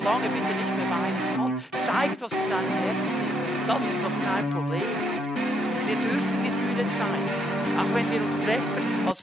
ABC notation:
X:1
M:4/4
L:1/16
Q:1/4=79
K:Gm
V:1 name="Overdriven electric guitar"
[C,G,CEG]2 [G,CEG]2 [C,G,CEG]2 [G,CEG]3 [CEG] [G,CEG]2 [C,G,CEG]2 [G,CEG] [CEG] | [D,A,C^F]2 [D,A,CF]2 [D,A,CF]2 [D,A,CF]3 [A,CF] [D,A,CF]2 [D,A,CF]2 [D,A,CF] [A,CF] | [G,,D,G,B,D]2 [G,B,D]2 [D,G,B,D]2 [G,B,D]2 [G,,D,G,B,D]2 [G,B,D]2 [D,G,B,D]2 [G,B,D]2 |]